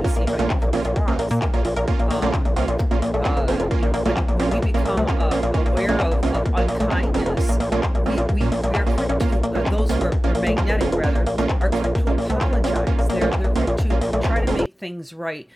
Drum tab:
HH |xxoxxxoxxxoxxxox|xxoxxxoxxxoxxxox|xxoxxxoxxxoxxxox|xxoxxxoxxxoxxxox|
CP |----x-------x---|----x-------x---|----x-------x---|----x-------x---|
BD |o---o---o---o---|o---o---o---o---|o---o---o---o---|o---o---o---o---|

HH |xxoxxxoxxooxxxox|xxoxxxoxxxoxxxox|xxoxxxoxxxoxxxox|xxoxxxoxxxoxxxox|
CP |----x-------x---|----x-------x---|----x-------x---|----x-------x---|
BD |o---o---o---o---|o---o---o---o---|o---o---o---o---|o---o---o---o---|